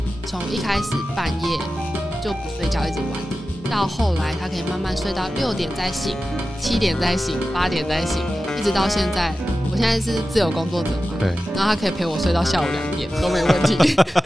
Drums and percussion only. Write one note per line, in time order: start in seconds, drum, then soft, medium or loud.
0.06 high bongo soft
0.06 high conga medium
0.06 short guiro medium
0.23 high bongo medium
0.23 high conga soft
0.23 high timbale medium
0.23 long guiro medium
0.40 high bongo soft
0.40 high conga soft
0.40 high timbale medium
0.57 high bongo medium
0.57 high conga medium
0.57 high timbale medium
0.57 short guiro medium
0.75 high bongo soft
0.75 high conga soft
0.75 short guiro medium
0.92 high bongo medium
0.92 high conga soft
0.92 low conga medium
0.92 high timbale loud
0.92 long guiro medium
1.09 high conga soft
1.09 low conga medium
1.26 high bongo soft
1.26 low bongo medium
1.26 high conga medium
1.26 high timbale medium
1.26 low timbale medium
1.26 short guiro medium
1.42 high bongo soft
1.42 high timbale medium
1.42 short guiro medium
1.60 high bongo medium
1.60 high conga soft
1.60 high timbale medium
1.60 long guiro medium
1.77 high bongo soft
1.77 high conga soft
1.94 high bongo medium
1.94 high conga medium
1.94 high timbale medium
1.94 short guiro medium
2.11 high bongo soft
2.11 high conga soft
2.11 high timbale medium
2.11 short guiro medium
2.28 high bongo medium
2.28 high conga soft
2.28 long guiro medium
2.46 high conga soft
2.62 high bongo soft
2.62 low bongo medium
2.62 high conga medium
2.62 high timbale medium
2.62 short guiro medium
2.79 high bongo soft
2.79 high conga medium
2.79 short guiro medium
2.96 high bongo medium
2.96 high conga soft
2.96 high timbale medium
2.96 long guiro medium
3.14 high bongo soft
3.14 high conga soft
3.14 high timbale medium
3.30 high bongo medium
3.30 high conga medium
3.30 high timbale medium
3.30 short guiro medium
3.48 high bongo soft
3.48 high conga soft
3.48 short guiro medium
3.64 high bongo loud
3.64 high conga soft
3.64 low conga medium
3.64 high timbale loud
3.64 long guiro medium
3.82 high bongo loud
3.82 high conga soft
3.82 low conga medium
3.99 high conga medium
3.99 high timbale medium
3.99 short guiro medium
4.16 low bongo medium
4.16 high conga medium
4.16 high timbale medium
4.16 short guiro medium
4.33 high bongo medium
4.33 high conga soft
4.33 high timbale medium
4.33 long guiro medium
4.51 high conga soft
4.67 high bongo medium
4.67 high conga medium
4.67 high timbale medium
4.67 low timbale medium
4.67 short guiro medium
4.84 high conga soft
4.84 short guiro medium
5.01 high bongo medium
5.01 high conga soft
5.01 high timbale medium
5.01 long guiro medium
5.20 high conga soft
5.35 high bongo medium
5.35 low bongo medium
5.35 high conga soft
5.35 high timbale medium
5.35 low timbale medium
5.35 short guiro medium
5.52 high conga medium
5.52 short guiro medium
5.70 high bongo medium
5.70 high conga soft
5.70 high timbale medium
5.70 long guiro medium
5.88 high bongo soft
5.88 high conga soft
5.88 high timbale medium
6.04 high bongo medium
6.04 high conga medium
6.04 low timbale medium
6.04 short guiro medium
6.22 high bongo soft
6.22 high conga soft
6.22 high timbale medium
6.22 short guiro medium
6.38 high bongo medium
6.38 high conga soft
6.38 high timbale medium
6.38 long guiro medium
6.56 high bongo soft
6.56 high conga soft
6.73 high bongo medium
6.73 low bongo medium
6.73 high conga medium
6.73 high timbale medium
6.73 low timbale medium
6.73 short guiro medium
6.90 high conga medium
6.90 short guiro medium
7.07 high bongo medium
7.07 high conga soft
7.07 high timbale medium
7.07 long guiro medium
7.25 high conga soft
7.41 high bongo medium
7.41 high conga medium
7.41 high timbale medium
7.41 low timbale medium
7.41 short guiro medium
7.59 high conga soft
7.59 short guiro medium
7.76 high bongo medium
7.76 high conga soft
7.76 high timbale medium
7.76 long guiro medium
7.94 high conga soft
8.10 high bongo medium
8.10 low bongo medium
8.10 high conga soft
8.10 high timbale medium
8.10 low timbale medium
8.10 short guiro medium
8.27 high conga medium
8.27 short guiro medium
8.44 high bongo medium
8.44 high conga soft
8.44 high timbale medium
8.44 long guiro medium
8.61 high bongo soft
8.61 high conga soft
8.61 high timbale medium
8.79 high bongo medium
8.79 high conga medium
8.79 low timbale medium
8.79 short guiro medium
8.96 high bongo medium
8.96 high conga soft
8.96 high timbale medium
8.96 short guiro medium
9.13 high conga soft
9.13 high timbale medium
9.13 long guiro medium
9.30 low bongo medium
9.30 high conga soft
9.47 low bongo medium
9.47 high conga medium
9.47 high timbale medium
9.47 low timbale medium
9.47 short guiro medium
9.64 low bongo medium
9.64 high conga medium
9.64 short guiro medium
9.82 high bongo medium
9.82 high conga soft
9.82 high timbale medium
9.82 long guiro medium
10.00 high conga soft
10.16 high bongo medium
10.16 high conga medium
10.16 high timbale medium
10.16 low timbale medium
10.16 short guiro medium
10.33 high conga soft
10.33 short guiro medium
10.50 high bongo medium
10.50 high conga soft
10.50 high timbale medium
10.50 long guiro medium
10.69 high conga soft
10.85 high bongo medium
10.85 low bongo medium
10.85 high conga soft
10.85 high timbale medium
10.85 low timbale medium
10.85 short guiro medium
11.02 high conga medium
11.02 short guiro medium
11.20 high bongo medium
11.20 high conga soft
11.20 high timbale medium
11.20 long guiro medium
11.37 high bongo soft
11.37 high conga soft
11.37 high timbale medium
11.54 high bongo medium
11.54 high conga medium
11.54 low timbale medium
11.54 short guiro medium
11.72 high bongo soft
11.72 high conga soft
11.72 high timbale medium
11.72 short guiro medium
11.89 high bongo medium
11.89 high conga soft
11.89 high timbale medium
11.89 long guiro medium
12.06 high bongo soft
12.06 high conga soft
12.23 high bongo medium
12.23 low bongo medium
12.23 high conga medium
12.23 high timbale medium
12.23 low timbale medium
12.23 short guiro medium
12.40 high conga medium
12.40 short guiro medium
12.57 high bongo medium
12.57 high conga soft
12.57 high timbale medium
12.57 long guiro medium
12.76 high conga soft
12.92 high bongo medium
12.92 high conga medium
12.92 high timbale medium
12.92 low timbale medium
12.92 short guiro medium
13.08 high conga soft
13.08 short guiro medium
13.26 high bongo medium
13.26 high conga soft
13.26 high timbale medium
13.26 long guiro medium
13.44 high conga soft
13.61 high bongo medium
13.61 low bongo medium
13.61 high conga soft
13.61 high timbale medium
13.61 low timbale medium
13.61 short guiro medium